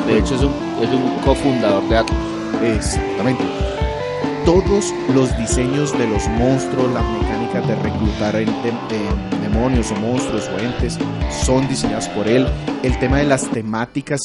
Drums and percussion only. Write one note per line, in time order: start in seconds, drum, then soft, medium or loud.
0.18 kick medium
0.18 open hi-hat medium
0.40 kick loud
0.40 open hi-hat medium
0.62 open hi-hat medium
0.85 snare medium
0.95 snare medium
1.06 snare loud
1.17 snare medium
1.26 kick loud
1.26 open hi-hat medium
1.26 crash loud
1.39 snare soft
1.48 open hi-hat medium
1.60 snare soft
1.69 snare loud
1.69 open hi-hat medium
1.91 kick medium
1.91 open hi-hat medium
2.12 kick loud
2.12 open hi-hat medium
2.33 open hi-hat medium
2.53 snare loud
2.53 open hi-hat medium
2.75 kick medium
2.75 open hi-hat medium
2.85 kick medium
2.96 kick loud
2.96 open hi-hat medium
3.08 snare soft
3.18 open hi-hat medium
3.39 snare loud
3.39 open hi-hat loud
3.60 kick medium
3.60 open hi-hat medium
3.81 kick loud
3.81 open hi-hat medium
4.03 open hi-hat medium
4.23 snare loud
4.23 open hi-hat medium
4.44 kick medium
4.44 open hi-hat medium
4.55 kick medium
4.66 kick loud
4.66 open hi-hat medium
4.88 open hi-hat medium
4.98 snare soft
5.09 snare loud
5.09 open hi-hat medium
5.30 kick medium
5.30 open hi-hat medium
5.52 kick loud
5.52 open hi-hat medium
5.73 open hi-hat medium
5.94 snare loud
5.94 open hi-hat medium
6.15 kick medium
6.15 open hi-hat medium
6.26 kick medium
6.36 kick loud
6.36 open hi-hat medium
6.49 snare soft
6.57 open hi-hat medium
6.79 snare loud
6.79 open hi-hat medium
7.00 kick medium
7.00 open hi-hat medium
7.21 kick loud
7.21 snare medium
7.32 snare medium
7.53 high tom medium
7.64 mid tom medium
7.84 floor tom loud
7.95 floor tom loud
8.05 kick loud
8.05 crash loud
8.26 ride medium
8.47 snare loud
8.47 ride loud
8.68 snare soft
8.68 ride medium
8.89 ride loud
9.10 kick medium
9.10 ride medium
9.32 snare loud
9.32 ride loud
9.53 kick loud
9.53 ride medium
9.74 kick loud
9.74 ride loud
9.85 snare soft
9.96 ride medium
10.17 snare loud
10.17 ride loud
10.38 ride medium
10.59 ride loud
10.79 kick medium
10.79 ride medium
11.00 snare loud
11.00 ride loud
11.21 kick medium
11.21 ride medium
11.42 kick loud
11.42 ride loud
11.62 ride medium
11.84 snare loud
11.84 ride loud
12.05 ride medium
12.27 ride loud
12.47 kick medium
12.47 ride medium
12.67 snare loud
12.67 ride loud
12.89 kick medium
12.89 ride medium
13.10 kick loud
13.10 snare medium
13.22 snare medium
13.42 snare medium